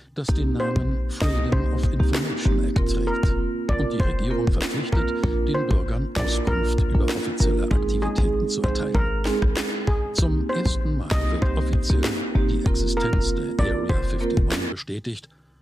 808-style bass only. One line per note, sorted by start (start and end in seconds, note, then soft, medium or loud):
0.29 0.52 C2 loud
0.76 1.10 A#1 medium
1.22 1.45 C2 loud
1.52 1.88 C2 loud
2.00 2.11 C2 medium
2.45 2.69 G1 medium
2.76 3.12 F1 loud
3.23 3.47 F1 medium
3.69 3.81 G1 medium
4.00 4.36 F1 loud
4.47 4.58 F1 medium
5.24 5.47 A#1 loud
5.71 6.05 G#1 medium
6.16 6.40 A#1 medium
6.47 6.83 A#1 loud
6.95 7.06 A#1 medium
7.40 7.64 G1 medium
7.71 8.07 G#1 loud
8.18 8.42 G#1 medium
8.64 8.76 A#1 medium
8.95 9.31 G#1 loud
9.42 9.53 G#1 medium
10.18 10.42 C2 loud
10.66 11.00 A#1 medium
11.11 11.35 C2 loud
11.42 11.78 C2 loud
11.90 12.01 C2 medium
12.35 12.58 G1 medium
12.66 13.02 F1 loud
13.13 13.37 F1 loud
13.59 13.71 G1 medium
13.89 14.25 F1 loud
14.37 14.48 F1 loud